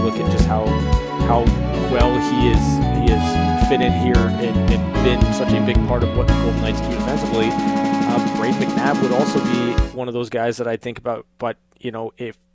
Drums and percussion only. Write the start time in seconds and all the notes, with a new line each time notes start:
0.12 closed hi-hat
0.26 closed hi-hat
0.39 kick, snare
0.67 closed hi-hat
0.80 closed hi-hat
0.92 kick, closed hi-hat
1.07 closed hi-hat
1.20 closed hi-hat
1.33 closed hi-hat
1.47 kick, snare
1.74 snare, open hi-hat
1.87 closed hi-hat
2.00 kick, closed hi-hat
2.14 closed hi-hat
2.28 closed hi-hat
2.40 closed hi-hat
2.54 kick, snare
2.67 closed hi-hat
2.81 closed hi-hat
2.95 closed hi-hat
3.07 kick, closed hi-hat
3.22 closed hi-hat
3.35 closed hi-hat
3.48 closed hi-hat
3.61 kick, snare
3.89 open hi-hat
4.01 closed hi-hat
4.15 kick, closed hi-hat
4.29 closed hi-hat
4.42 closed hi-hat
4.54 closed hi-hat
4.68 kick, snare
4.95 closed hi-hat
5.09 closed hi-hat
5.21 kick, snare
5.48 high tom
5.75 kick, mid tom
5.88 mid tom
6.02 floor tom
6.15 floor tom
6.28 kick, crash
6.56 snare
6.65 snare
6.73 snare
6.82 snare
6.90 snare
6.99 snare
7.07 snare
7.15 snare
7.24 snare
7.32 snare
7.41 snare
7.49 snare
7.58 snare
7.66 snare
7.75 snare
7.84 snare
7.92 snare
8.01 snare
8.09 snare
8.17 snare
8.26 snare
8.34 snare
8.42 snare
8.51 snare
8.60 snare
8.68 snare
8.77 snare
8.85 snare
8.93 snare
9.02 snare
9.10 snare
9.19 snare
9.27 snare
9.36 snare
9.44 snare
9.53 snare
9.78 kick, crash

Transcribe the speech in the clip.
look at just how how well he is he has fit in here and, and been such a big part of what the Golden Knights do defensively. Uh, Brayden McNabb would also be one of those guys that I think about, but you know, if